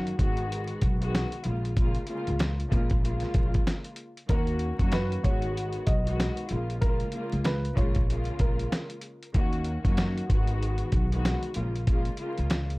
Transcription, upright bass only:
0.19 0.70 G#1 medium
0.82 1.23 B1 medium
1.45 1.96 A#1 loud
2.28 2.63 C#2 loud
2.72 3.23 A#1 loud
3.35 3.60 A#1 loud
4.29 4.70 D#2 loud
4.79 5.15 F#2 medium
5.24 5.75 G#1 medium
5.87 6.28 B1 loud
6.51 7.01 A#1 loud
7.33 7.68 C#2 loud
7.77 8.28 A#1 loud
8.40 8.65 A#1 loud
9.35 9.76 D#2 loud
9.85 10.20 F#2 medium
10.30 10.80 G#1 medium
10.93 11.33 B1 loud
11.56 12.07 A#1 loud
12.38 12.74 C#2 loud

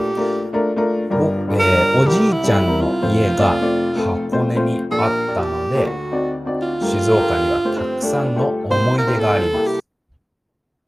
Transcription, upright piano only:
0.00 1.09 A#1 medium
0.00 1.09 A#2 medium
0.17 0.44 A3 medium
0.17 0.44 D4 medium
0.17 0.45 F4 medium
0.17 0.45 A#4 medium
0.53 0.69 A3 medium
0.53 0.70 D4 medium
0.53 0.70 F4 medium
0.53 0.70 A#4 loud
0.76 1.02 A3 medium
0.76 1.02 D4 medium
0.76 1.02 F4 medium
0.76 1.02 A#4 loud
1.10 2.03 G1 medium
1.10 2.03 G2 medium
1.10 1.38 G3 medium
1.10 1.39 D4 medium
1.10 1.39 F4 medium
1.10 1.39 A#4 loud
1.48 1.64 G3 medium
1.48 1.64 D4 medium
1.48 1.64 F4 medium
1.48 1.65 A4 medium
1.72 1.97 G3 medium
1.72 1.97 D4 medium
1.72 1.97 F4 medium
1.72 1.97 A#4 medium
2.06 2.98 C2 medium
2.06 2.98 C3 medium
2.06 2.34 G3 medium
2.06 2.34 C4 medium
2.06 2.34 E4 medium
2.06 2.34 A#4 medium
2.43 2.59 G3 medium
2.43 2.59 C4 medium
2.43 2.60 E4 medium
2.43 2.60 A4 medium
2.67 2.92 G3 medium
2.67 2.92 C4 medium
2.67 2.92 E4 medium
2.67 2.92 A#4 medium
3.01 4.88 F1 medium
3.01 4.87 F2 medium
3.01 3.29 A3 medium
3.01 3.29 C4 medium
3.01 3.29 F4 medium
3.01 3.29 C5 medium
3.38 3.54 A3 medium
3.38 3.54 C4 medium
3.38 3.54 F4 medium
3.38 3.55 D5 loud
3.61 3.86 A3 medium
3.61 3.86 C4 medium
3.61 3.87 F4 medium
3.61 3.87 D5 medium
3.95 4.23 A3 medium
3.95 4.23 C4 medium
3.95 4.23 F4 medium
3.95 4.24 A4 medium
4.32 4.48 A3 medium
4.32 4.48 C4 medium
4.32 4.48 F4 medium
4.32 4.49 C5 medium
4.55 4.80 A3 medium
4.55 4.81 C4 medium
4.55 4.81 F4 medium
4.55 4.81 C5 medium
4.90 5.82 A#1 medium
4.90 5.82 A#2 medium
4.90 5.18 A#3 medium
4.90 5.18 F4 medium
4.90 5.18 G4 medium
4.90 5.18 D5 medium
5.27 5.61 A#3 medium
5.27 5.61 F4 medium
5.27 5.61 G4 medium
5.27 5.62 D5 medium
5.75 5.86 A#3 medium
5.75 5.86 F4 medium
5.75 5.86 G4 medium
5.75 5.86 A4 medium
5.86 6.77 D2 medium
5.86 6.77 D3 medium
6.12 6.34 C4 medium
6.12 6.34 D#4 medium
6.12 6.34 F#4 medium
6.12 6.34 D5 medium
6.45 6.70 C4 medium
6.45 6.70 D#4 medium
6.45 6.71 F#4 medium
6.45 6.71 D5 medium
6.81 8.67 G1 medium
6.81 8.67 G2 medium
6.81 7.08 A3 medium
6.81 7.08 F4 medium
6.81 7.08 G4 medium
6.81 7.09 A#4 medium
7.17 7.51 F4 medium
7.17 7.51 G4 medium
7.17 7.51 A4 medium
7.17 7.51 A#4 medium
7.64 7.89 A3 medium
7.64 7.89 F4 medium
7.64 7.90 G4 medium
7.64 7.90 C5 medium
8.02 8.23 A3 medium
8.02 8.24 F4 medium
8.02 8.24 G4 medium
8.02 8.24 A4 medium
8.36 8.60 A3 medium
8.36 8.60 F4 medium
8.36 8.60 G4 medium
8.36 8.61 A4 medium
8.70 9.80 C2 medium
8.70 9.80 C3 medium
8.70 8.97 A#3 medium
8.70 8.97 E4 medium
8.70 8.97 G4 medium
8.70 8.98 C5 medium
9.06 9.40 A#3 medium
9.06 9.40 E4 medium
9.06 9.40 G4 medium
9.06 9.41 C5 medium
9.53 9.78 A#3 medium
9.53 9.78 E4 medium
9.53 9.78 G4 medium
9.53 9.79 A4 medium

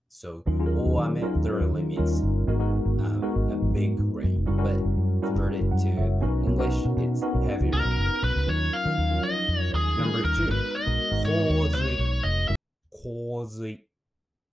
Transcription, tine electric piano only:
0.46 0.56 F#3 medium
0.46 0.56 C#4 medium
0.46 0.56 D#4 medium
0.46 0.56 F4 medium
0.46 0.56 A#4 medium
0.59 1.05 F#3 medium
0.59 1.06 C#4 medium
0.59 1.06 D#4 medium
0.59 1.06 F4 medium
0.59 0.66 G#4 medium
0.66 1.09 A#4 medium
1.22 1.96 F#3 medium
1.22 1.95 C#4 medium
1.22 1.96 D#4 medium
1.22 1.96 F4 medium
1.22 1.96 A#4 loud
1.96 2.36 G3 medium
1.96 2.37 C#4 medium
1.96 2.37 D#4 medium
1.96 2.37 F4 medium
1.96 2.37 A#4 medium
2.47 2.56 G#3 medium
2.47 2.56 B3 medium
2.47 2.57 D#4 medium
2.47 2.57 F#4 medium
2.47 2.57 A#4 medium
2.59 3.06 G#3 medium
2.59 3.06 B3 medium
2.59 3.06 D#4 medium
2.59 3.06 F#4 medium
2.59 3.06 A#4 medium
3.22 3.96 G#3 medium
3.22 3.96 B3 medium
3.22 3.96 D#4 medium
3.22 3.96 F#4 medium
3.22 3.97 A#4 medium
4.46 4.56 G3 medium
4.46 4.56 C#4 medium
4.46 4.56 E4 medium
4.46 4.56 F#4 medium
4.46 4.56 A#4 medium
4.58 5.05 G3 medium
4.58 5.05 C#4 medium
4.58 5.05 E4 medium
4.58 5.05 F#4 medium
4.58 5.06 A#4 medium
5.22 5.96 G3 medium
5.22 5.96 C#4 medium
5.22 5.97 E4 medium
5.22 5.97 F#4 medium
5.22 5.97 A#4 medium
5.71 5.96 F#5 medium
5.97 6.45 C#5 medium
5.97 6.45 E5 medium
6.21 6.52 B3 medium
6.21 6.52 C#4 medium
6.21 6.52 D#4 medium
6.21 6.52 F#4 medium
6.21 6.53 A#4 medium
6.59 7.06 B3 medium
6.59 7.06 C#4 medium
6.59 7.06 D#4 medium
6.59 7.06 F#4 medium
6.59 7.06 A#4 medium
7.22 7.96 B3 medium
7.22 7.96 C#4 medium
7.22 7.96 D#4 medium
7.22 7.96 F#4 medium
7.22 7.97 A#4 medium
8.46 8.75 F#3 medium
8.46 8.75 C#4 medium
8.46 8.75 D#4 medium
8.46 8.75 F4 medium
8.46 8.76 A#4 medium
8.85 9.04 F#3 medium
8.85 9.04 C#4 medium
8.85 9.04 D#4 medium
8.85 9.04 F4 medium
8.85 9.04 A#4 medium
9.10 9.16 F3 soft
9.10 9.84 C#4 medium
9.10 9.85 D#4 medium
9.10 9.85 F4 medium
9.10 9.85 A#4 medium
9.16 9.87 F#3 medium
9.97 10.03 F3 medium
9.97 10.38 C#4 medium
9.97 10.38 D#4 medium
9.97 10.38 F4 medium
9.97 10.38 A#4 medium
10.03 10.41 G3 medium
10.47 10.75 G#3 medium
10.47 10.75 B3 medium
10.47 10.76 D#4 medium
10.47 10.76 F#4 medium
10.47 10.76 A#4 medium
10.86 11.04 G#3 medium
10.86 11.04 B3 medium
10.86 11.05 D#4 medium
10.86 11.05 F#4 medium
10.86 11.05 A#4 medium
11.11 11.85 G#3 medium
11.11 11.85 B3 medium
11.11 11.85 D#4 medium
11.11 11.86 F#4 medium
11.11 11.85 A#4 medium
12.48 12.55 G3 medium
12.48 12.55 C#4 medium
12.48 12.55 E4 medium
12.48 12.55 F#4 medium
12.48 12.55 A#4 medium

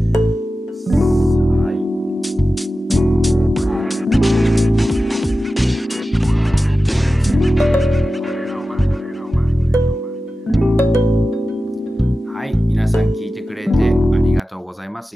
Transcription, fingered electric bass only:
0.00 0.29 A1 medium
0.93 1.61 E1 medium
2.39 2.51 F#1 medium
2.93 3.49 E1 medium
4.14 4.82 A1 loud
5.59 5.71 B1 medium
6.13 6.47 A1 medium
6.53 6.87 G1 loud
6.93 7.27 D#1 medium
7.33 8.02 E1 medium
8.79 8.91 F#1 medium
9.33 9.89 E1 medium
10.54 11.22 A1 loud
11.99 12.11 B1 medium
12.53 13.09 A1 medium
13.73 14.40 E1 medium

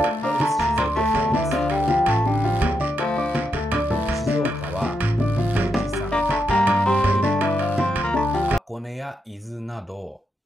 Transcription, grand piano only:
0.04 0.19 A3 medium
0.04 0.19 A4 medium
0.04 0.20 A5 medium
0.23 0.53 D4 medium
0.23 0.53 D5 medium
0.23 0.54 D6 medium
0.60 0.75 A3 medium
0.60 0.75 A4 medium
0.60 0.75 A5 medium
0.78 0.93 D4 medium
0.78 0.93 D5 medium
0.78 0.93 D6 medium
0.97 1.27 A3 medium
0.97 1.27 A4 medium
0.97 1.27 A5 medium
1.33 1.48 D3 medium
1.33 1.48 D4 medium
1.33 1.49 D5 medium
1.52 1.82 D3 medium
1.52 1.82 D4 medium
1.52 1.82 D5 medium
1.88 2.18 F3 medium
1.88 2.18 F4 medium
1.88 2.19 F5 medium
2.25 2.40 D3 medium
2.25 2.40 D4 medium
2.25 2.41 D5 medium
2.44 2.74 F3 medium
2.44 2.74 F4 medium
2.44 2.74 F5 medium
2.80 2.95 D4 medium
2.80 2.95 D5 medium
2.80 2.96 D6 medium
2.99 3.14 A3 medium
2.99 3.14 A4 medium
2.99 3.14 A5 medium
3.17 3.47 D4 medium
3.17 3.47 D5 medium
3.17 3.48 D6 medium
3.54 3.69 A3 medium
3.54 3.69 A4 medium
3.54 3.69 A5 medium
3.72 3.87 D4 medium
3.72 3.87 D5 medium
3.72 3.87 D6 medium
3.90 4.21 A3 medium
3.90 4.21 A4 medium
3.90 4.21 A5 medium
4.27 4.42 D3 medium
4.27 4.42 D4 medium
4.27 4.43 D5 medium
4.45 4.75 D3 medium
4.45 4.76 D4 medium
4.45 4.76 D5 medium
4.83 5.13 F3 medium
4.83 5.13 F4 medium
4.83 5.13 F5 medium
5.20 5.35 D3 medium
5.20 5.35 D4 medium
5.20 5.35 D5 medium
5.38 5.68 F3 medium
5.38 5.68 F4 medium
5.38 5.68 F5 medium
5.74 5.89 D4 medium
5.74 5.89 D5 medium
5.74 5.90 D6 medium
5.92 6.08 G3 medium
5.92 6.08 G4 medium
5.92 6.08 G5 medium
6.12 6.42 D4 medium
6.12 6.42 D5 medium
6.12 6.42 D6 medium
6.49 6.64 G3 medium
6.49 6.64 G4 medium
6.49 6.64 G5 medium
6.67 6.82 D4 medium
6.67 6.82 D5 medium
6.67 6.82 D6 medium
6.86 7.16 G3 medium
6.86 7.16 G4 medium
6.86 7.17 G5 medium
7.23 7.38 D3 medium
7.23 7.38 D4 medium
7.23 7.38 D5 medium
7.41 7.71 D3 medium
7.41 7.71 D4 medium
7.41 7.71 D5 medium
7.78 8.08 F3 medium
7.78 8.08 F4 medium
7.78 8.08 F5 medium
8.14 8.29 D3 medium
8.14 8.29 D4 medium
8.14 8.30 D5 medium
8.33 8.58 F3 medium
8.33 8.58 F4 medium
8.33 8.58 F5 medium

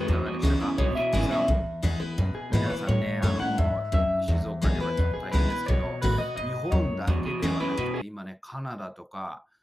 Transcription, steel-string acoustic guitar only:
0.08 0.75 E2 medium
0.42 0.60 E3 medium
0.42 0.60 G#3 loud
0.42 0.60 B3 medium
0.42 0.59 E4 loud
0.60 0.79 B3 soft
0.60 0.77 E4 medium
0.78 1.45 B2 loud
1.12 1.30 E3 medium
1.12 1.30 G#3 medium
1.12 1.30 B3 medium
1.12 1.29 E4 loud
1.31 1.49 B3 medium
1.31 1.48 E4 medium
1.48 2.15 E2 medium
1.82 2.00 E3 medium
1.82 2.00 G#3 medium
1.82 2.01 B3 loud
1.82 1.98 E4 medium
2.00 2.18 B3 medium
2.00 2.17 E4 medium
2.18 2.85 B2 medium
2.53 2.70 E3 medium
2.53 2.70 G#3 medium
2.53 2.70 B3 medium
2.53 2.69 E4 medium
2.70 2.88 B3 soft
2.70 2.87 E4 medium
2.89 3.55 A2 medium
3.22 3.40 E3 medium
3.22 3.40 A3 medium
3.22 3.40 C#4 medium
3.22 3.38 E4 medium
3.39 3.58 C#4 medium
3.39 3.57 E4 medium
3.58 3.91 G#2 medium
3.92 4.26 F#2 medium
4.28 4.94 E2 medium
4.62 4.79 E3 medium
4.62 4.80 G#3 medium
4.62 4.80 B3 loud
4.62 4.79 E4 medium
4.80 4.98 B3 medium
4.80 4.97 E4 medium
4.97 5.64 B2 medium
5.33 5.50 E3 medium
5.33 5.50 G#3 medium
5.33 5.50 B3 medium
5.33 5.49 E4 medium
5.50 5.68 B3 medium
5.50 5.67 E4 medium
5.68 6.35 B2 medium
6.02 6.19 D#3 loud
6.02 6.20 A3 loud
6.02 6.20 B3 medium
6.02 6.19 F#4 medium
6.20 6.38 B3 medium
6.20 6.37 F#4 medium
6.37 6.71 G#2 medium
6.72 7.06 F#2 medium
7.07 7.74 E2 medium
7.42 7.59 E3 loud
7.42 7.60 G#3 medium
7.42 7.60 B3 loud
7.42 7.59 E4 medium
7.60 7.78 B3 soft
7.60 7.77 E4 medium
7.77 8.02 B2 medium

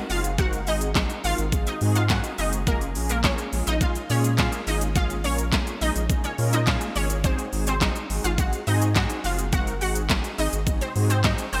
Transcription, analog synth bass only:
0.10 0.68 F#1 loud
0.67 1.06 G#1 medium
1.24 1.34 G#1 loud
1.38 1.68 G#1 medium
1.81 2.20 G#2 medium
2.38 2.97 F#1 loud
2.96 3.35 A#1 medium
3.53 3.62 A#1 loud
3.67 3.96 A#1 medium
4.10 4.49 A#2 loud
4.67 5.26 G#1 loud
5.24 5.63 A#1 loud
5.81 5.91 A#1 loud
5.96 6.25 A#1 medium
6.38 6.78 A#2 medium
6.96 7.35 G#1 loud
7.53 7.92 G#1 medium
8.10 8.20 G#1 loud
8.24 8.53 G#1 medium
8.67 9.06 G#2 medium
9.24 9.83 F#1 loud
9.81 10.20 G#1 medium
10.38 10.48 G#1 medium
10.53 10.82 G#1 medium
10.96 11.35 G#2 medium
11.53 11.60 F#1 loud

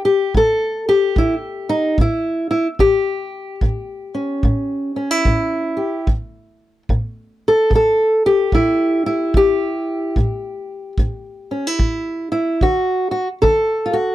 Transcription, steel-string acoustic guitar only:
0.00 0.28 A2 medium
0.05 0.35 G4 medium
0.35 1.10 A2 medium
0.35 0.87 A4 loud
0.89 1.99 G4 medium
1.16 1.92 A2 medium
1.16 1.34 E4 medium
1.69 1.99 D#4 medium
1.98 2.74 A2 medium
1.98 2.49 E4 medium
2.51 2.67 E4 medium
2.79 3.55 A2 medium
2.79 5.76 G4 medium
3.62 4.37 A2 medium
4.14 4.96 C#4 soft
4.44 5.19 A2 medium
4.96 5.11 C#4 soft
5.11 6.07 E4 soft
5.26 6.01 A2 medium
5.77 6.10 G4 soft
6.07 6.82 A2 medium
6.90 7.65 A2 medium
7.48 7.73 A4 medium
7.70 8.46 A2 medium
7.75 8.24 A4 medium
8.26 9.36 G4 medium
8.53 9.28 A2 medium
8.53 9.05 E4 loud
9.06 10.17 E4 medium
9.34 10.10 A2 medium
9.34 12.62 G4 loud
10.17 10.92 A2 medium
10.99 11.74 A2 medium
11.51 11.67 C#4 soft
11.67 12.31 E4 soft
11.79 12.55 A2 medium
12.32 12.62 E4 medium
12.62 13.38 D3 medium
12.62 13.10 F#4 medium
13.11 13.27 F#4 medium
13.42 14.15 D3 medium
13.42 13.93 A4 medium
13.86 13.95 F4 medium
13.93 14.15 F#4 medium

